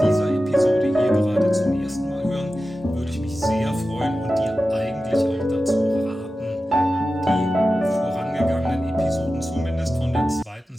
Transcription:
0.00 G#2 F#4 D#5
0.29 C#4
0.53 D#4 F#4 C#5
0.83 C#4
0.95 F#4 D#5
1.09 G#2 D#4 C5
1.36 F#3 F4 C#5
1.66 C#2
1.95 C#3
2.24 F3
2.53 C#3
2.84 E2
3.15 D3
3.42 A2 C#5 A5
3.73 E3
4.01 C#4 F#5
4.29 E4 E5
4.58 C#5
5.13 F#2 A4 C#5
5.40 C#3 B4
5.67 A3 A4 C#5
5.94 C#4
6.71 F#2 F#5 A5
7.00 D3
7.27 F#3 F#5
7.55 A3 E5
7.81 D5
8.38 E2 C#5 E5
8.65 C#3 F#5
8.95 E3 C#5 E5
9.26 C#4
9.56 E2
9.86 B2
10.15 D2 F#5 A5

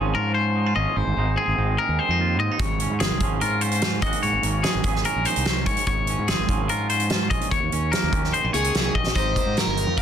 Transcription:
Already playing: G#1 G#2 F3 C4 C#4 D#4 G#4
0.15 G#2 F4 A#4
0.34 C#4 C5
0.55 G#2 D#4
0.66 F4
0.76 G#1 C#4 D#5
0.96 G#1 G#2 C5
1.07 G#1
1.17 G#1 D#4
1.37 C4 G#4
1.47 G#1
1.58 G#1 D#3 D#4
1.78 G#4 A#4
1.88 D#2
1.99 C4 C5
2.09 F2 D#4
2.20 D#2 F4
2.39 G#2 D#5
2.51 D#4
2.60 G#1 G#2 C#5, kick, closed hi-hat
2.80 C#4, closed hi-hat
2.90 G#2
3.00 G#1 C4 G#4, snare, closed hi-hat
3.11 C2
3.20 G#1 F3 C#4, kick, closed hi-hat
3.41 G#2 F4 A#4, closed hi-hat
3.61 C#4 C5, closed hi-hat
3.71 closed hi-hat
3.82 G#2 F4, snare, closed hi-hat
4.02 G#1 G#2 D#3 A#3 C#4 D#5, kick, closed hi-hat
4.07 F#4
4.13 closed hi-hat
4.23 G#2 C#4 C#5, closed hi-hat
4.33 G#1
4.43 G#1 A#3, closed hi-hat
4.63 D#3 C#4 G#4, snare, closed hi-hat
4.75 G#1
4.84 G#1 G#4, kick, closed hi-hat
4.95 snare
5.05 C#4 A#4, closed hi-hat
5.16 A#1
5.25 G#2 D#4 C5, closed hi-hat
5.36 C2, closed hi-hat
5.45 C#4, snare, closed hi-hat
5.66 G#2 C#5, kick, closed hi-hat
5.77 closed hi-hat
5.87 G#1 G#2 C#5, kick, closed hi-hat
6.07 C#4, closed hi-hat
6.19 G#2
6.28 G#1 C4 G#4, snare, closed hi-hat
6.39 G#1
6.48 G#1 F3 C#4, kick, closed hi-hat
6.69 G#2 F4 A#4, closed hi-hat
6.90 C#4 C5, closed hi-hat
7.00 closed hi-hat
7.10 G#2 F4, snare, closed hi-hat
7.30 A#1 C#4 D#5, kick, closed hi-hat
7.41 closed hi-hat
7.51 D#2 C#5, kick, closed hi-hat
7.63 D#2
7.72 D#2 C#4, closed hi-hat
7.92 A#3 A#4, snare, closed hi-hat
8.03 D#2
8.12 D#2 D#3 C#4, kick, closed hi-hat
8.24 snare
8.33 D#4 C5, closed hi-hat
8.44 A#1 F4
8.53 C#2 C#4 G#4 C#5, closed hi-hat
8.64 closed hi-hat
8.74 C2 A#2 G4, snare, closed hi-hat
8.95 A#1 C#4 D#5, kick
9.07 snare
9.16 G#1 G#2 D#3 C4 D#4 G4 C5 D#5, kick, closed hi-hat
9.36 G4, kick, closed hi-hat
9.46 G#2
9.57 D#3 A#4, snare, closed hi-hat
9.67 G1
9.77 D#4, closed hi-hat
9.87 F2
9.97 G4 A#4, kick, closed hi-hat

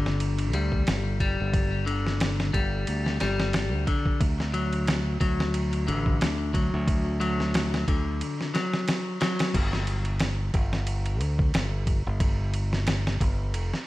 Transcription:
Already playing: G1 D3
0.06 snare
0.20 ride
0.38 ride
0.53 D2 G3, ride
0.72 kick
0.87 G1, snare, ride
1.20 G3, kick, ride
1.40 G1
1.54 kick, ride
1.86 D3, ride
2.06 snare
2.20 snare, ride
2.40 snare
2.53 G1 G3, kick, ride
2.87 D2, ride
3.06 snare
3.20 G1 G3, snare, ride
3.40 snare
3.53 snare, ride
3.73 D2
3.87 D3, kick, ride
4.06 kick
4.20 D2, kick, ride
4.40 snare
4.54 F#3, ride
4.73 ride
4.87 snare, ride
5.21 D2 F#3, kick, ride
5.40 snare
5.54 ride
5.73 ride
5.88 A1 D3, ride
6.06 kick
6.21 D2, snare, ride
6.54 F#3, kick, ride
6.74 D2
6.88 kick, ride
7.20 F#3, ride
7.40 snare
7.54 snare, ride
7.74 snare
7.88 D2 D3, kick, ride
8.21 ride
8.41 snare
8.54 F#3, snare, ride
8.74 snare
8.88 snare, ride
9.21 F#3, snare, ride
9.39 snare, ride
9.54 G1, kick, crash, ride
9.73 snare
9.87 ride
10.05 ride
10.20 snare, ride
10.54 G1, kick, ride
10.73 snare
10.87 ride
11.06 ride
11.21 D2, ride
11.39 kick
11.54 G1, snare, ride
11.87 kick, ride
12.07 G1
12.20 kick, ride
12.54 ride
12.73 snare
12.87 snare, ride
13.07 snare
13.20 G1, kick, ride
13.54 F1, ride
13.74 snare

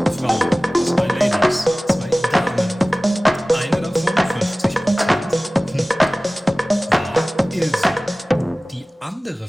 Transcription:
0.06 F3, kick, closed hi-hat, shaker
0.18 F1, closed hi-hat, shaker
0.29 F1 C4, open hi-hat
0.41 F1, cross-stick, closed hi-hat, shaker
0.52 F3, kick, closed hi-hat, shaker
0.64 F1, cross-stick, closed hi-hat, shaker
0.75 F1 F4, open hi-hat
0.87 F1, closed hi-hat, shaker
0.98 F#3, kick, closed hi-hat, shaker
1.10 cross-stick, closed hi-hat, shaker
1.21 G#3, open hi-hat
1.33 clap, closed hi-hat, shaker
1.43 F#4, kick, clap, closed hi-hat, shaker
1.55 closed hi-hat, shaker
1.66 E3, open hi-hat
1.78 closed hi-hat, shaker
1.89 F#3, kick, closed hi-hat, shaker
2.01 closed hi-hat, shaker
2.12 E3, open hi-hat
2.24 cross-stick, closed hi-hat, shaker
2.35 F#3, kick, clap, closed hi-hat, shaker
2.47 cross-stick, closed hi-hat, shaker
2.58 F#3, open hi-hat
2.70 closed hi-hat, shaker
2.81 F#3, kick, closed hi-hat, shaker
2.93 cross-stick, closed hi-hat, shaker
3.04 G#3, open hi-hat
3.16 closed hi-hat, shaker
3.27 F#4, kick, clap, closed hi-hat, shaker
3.39 closed hi-hat, shaker
3.50 E3, open hi-hat
3.61 closed hi-hat, shaker
3.72 F#3, kick, closed hi-hat, shaker
3.84 closed hi-hat, shaker
3.95 E3, open hi-hat
4.07 cross-stick, closed hi-hat, shaker
4.18 F#3, kick, clap, closed hi-hat, shaker
4.30 cross-stick, closed hi-hat, shaker
4.41 F#3, open hi-hat
4.53 closed hi-hat, shaker
4.64 F#3, kick, closed hi-hat, shaker
4.76 cross-stick, closed hi-hat, shaker
4.87 G#3, open hi-hat
4.99 clap, closed hi-hat, shaker
5.10 F#4, kick, clap, closed hi-hat, shaker
5.22 closed hi-hat, shaker
5.33 E3, open hi-hat
5.45 closed hi-hat, shaker
5.56 F#3, kick, closed hi-hat, shaker
5.68 closed hi-hat, shaker
5.79 E3, open hi-hat
5.91 cross-stick, closed hi-hat, shaker
6.02 F#3, kick, clap, closed hi-hat, shaker
6.13 cross-stick, closed hi-hat, shaker
6.24 F#3, open hi-hat
6.36 closed hi-hat, shaker
6.47 F#3, kick, closed hi-hat, shaker
6.59 cross-stick, closed hi-hat, shaker
6.70 G#3, open hi-hat
6.82 closed hi-hat, shaker
6.93 F#4, kick, clap, closed hi-hat, shaker
7.05 closed hi-hat, shaker
7.16 E3, clap, open hi-hat
7.28 closed hi-hat, shaker
7.39 F#3, kick, closed hi-hat, shaker
7.51 open hi-hat, shaker
7.62 E3, open hi-hat
7.74 cross-stick, closed hi-hat, shaker
7.85 F#3, kick, clap, closed hi-hat, shaker
7.97 cross-stick, closed hi-hat, shaker
8.08 F#3, open hi-hat
8.20 closed hi-hat, shaker
8.30 F1 F3, kick, floor tom

